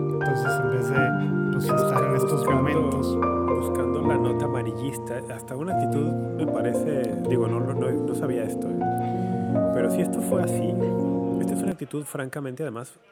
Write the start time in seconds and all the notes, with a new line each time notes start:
Already playing: D3 A#3 F4 G4 D5 D6
0.13 A#4
0.21 G5 G6
0.29 G4
0.45 A#4 F5 F6
0.63 G4
0.79 A#3
0.95 D3 F5 F6
1.13 G3
1.30 F4
1.46 G4
1.64 A#4
1.69 D#5 D#6
1.78 G4
1.96 A#4 D5 D6
2.11 G4
2.30 A#3
2.47 F2 C5 C6
2.65 A#3
2.81 C4
2.99 F4
3.16 A#4
3.22 D5 D6
3.33 F4
3.48 A#4 C5 C6
3.69 F4
3.87 A#3
4.01 A#2 A3 D4
4.05 A#3 F4 A#5
5.70 A#2 F5
5.89 A#3
6.06 C4
6.24 A#3
6.41 D4
6.48 D5
6.58 A#3
6.74 C4 C5
6.93 A#3
7.09 F3
7.25 A#2 A#4
7.43 A#3
7.60 C4
7.76 A#3 A4
7.92 D4
8.11 A#3
8.28 C4
8.46 A#3
8.65 F3
8.81 A#2 F#5
8.98 A#3
9.14 F#3
9.31 A#3
9.49 C#4
9.55 D#5
9.64 A#3
9.79 F#3 C#5
9.98 A#3
10.15 F#3
10.31 A#2 C5
10.49 A#3
10.66 F#3
10.80 A#3 A#4
10.99 C#4
11.15 A#3
11.31 F#3
11.47 A#3
11.66 F#3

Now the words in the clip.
entonces en vez de pues, busca- estar en estos momentos... Buscando la nota amarillista, hasta una actitud me parece, digo, no, no, no sabía esto, ¿eh? pero si esto fue así, esta es una actitud francamente además